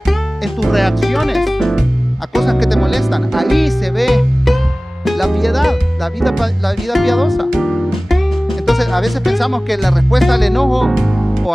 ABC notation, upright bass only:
X:1
M:4/4
L:1/8
Q:"Swing" 1/4=104
K:Eb
V:1 name="Upright bass" clef=bass
D,,2 =A,,,2 G,,,2 =B,,, z | C,,2 =A,,, z =B,,,2 C,,2 | F,,2 E,,2 =E,,2 ^F,, z | G,, z F,,2 D,,2 B,,,2 |
A,,,2 C,,2 B,,,2 A,,,2 |]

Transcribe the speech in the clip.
en tus reacciones a cosas que te molestan. Ahí se ve la piedad, la vida, la vida piadosa. Entonces, a veces pensamos que la respuesta al enojo o